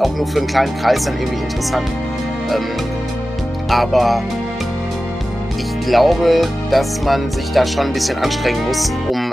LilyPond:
<<
  \new Staff \with { instrumentName = "String section" } { \time 6/8 \key ees \major \tempo 4. = 66 << { ees''2.~ | ees''2. | f''2. | ees''2. |
g''2. | } \\ { <d g'>2. | <c' bes'>2. | <bes g'>2. | <bes aes'>2. |
<ees bes'>2. | } >> }
  \new Staff \with { instrumentName = "Cello" } { \time 6/8 \key ees \major r8 g8 bes4. c'8 | bes2~ bes8 r8 | r8 g8 bes8 f4 aes8 | bes2 r4 |
r4. d'8 ees'8 c'8 | }
  \new Staff \with { instrumentName = "Felt piano" } { \clef bass \time 6/8 \key ees \major <ees g d'>8 <ees g d'>8 <ees g d'>8 <ees g d'>8 <ees g d'>8 <ees g d'>8 | <ees bes c'>8 <ees bes c'>8 <ees bes c'>8 <ees bes c'>8 <bes c'>8 <ees bes c'>8 | <f g bes>8 <f g bes>8 <f g bes>8 <f g bes>8 <f g bes>8 <f g bes>8 | <ees aes bes>8 <ees aes bes>8 <ees aes bes>8 <ees aes bes>8 <ees aes bes>8 <ees aes bes>8 |
<ees g bes>8 <ees g bes>8 <ees g bes>8 <ees g bes>8 <ees g bes>8 <ees g bes>8 | }
  \new Staff \with { instrumentName = "Fingered electric bass" } { \clef bass \time 6/8 \key ees \major ees,4. c,4 bes,,8 | c,4. bes,,4 f,,8 | g,,4. f,,4 aes,,8 | bes,,4. aes,,4 d,8 |
ees,4. bes,,4 f,,8 | }
  \new DrumStaff \with { instrumentName = "Drums" } \drummode { \time 6/8 <hh bd>8 hh8 <hh ss>8 <hh ss>8 hh8 <hh bd>8 | <hh bd>8 hh8 <hh ss>8 <hh ss>8 hh8 <hh bd>8 | <hh bd>8 hh8 <hh ss>8 <hh ss>8 hh8 <hh bd>8 | <hh bd>8 hh8 <hh bd ss>8 <hh ss>8 hh8 <hh bd>8 |
<cymc bd>8 hh8 <hh ss>8 <hh ss>8 hh8 <hh bd>8 | }
>>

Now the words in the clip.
auch nur für einen kleinen Kreis dann irgendwie interessant. Ähm, aber ich glaube, dass man sich da schon ein bisschen anstrengen muss, um